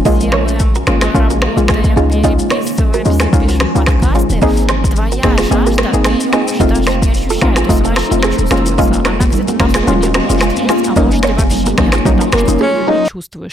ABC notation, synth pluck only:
X:1
M:4/4
L:1/16
Q:"Swing 16ths" 1/4=110
K:Bbm
V:1 name="Synth pluck"
[A,B,DF]4 z2 [A,B,DF]2 [A,B,DF]2 z [A,B,DF]3 [A,DEF]2 | [A,DEF]4 z2 [A,DEF]2 [A,DEF]2 z [A,DEF]3 [A,DEF]2 | [B,CEA]4 z2 [B,CEA]2 [B,CEA]2 z [B,CEA]3 [B,CEA]2 | [=A,CEF]4 z2 [A,CEF]2 [A,CEF]2 z [A,CEF]3 [_A,B,DF]2 |
[A,B,DF]4 z2 [A,B,DF]2 [A,B,DF]2 z [A,B,DF]3 [A,B,DF]2 | [G,B,DE]4 z2 [G,B,DE]2 [G,B,DE]2 z [G,B,DE]3 [G,B,DE]2 |]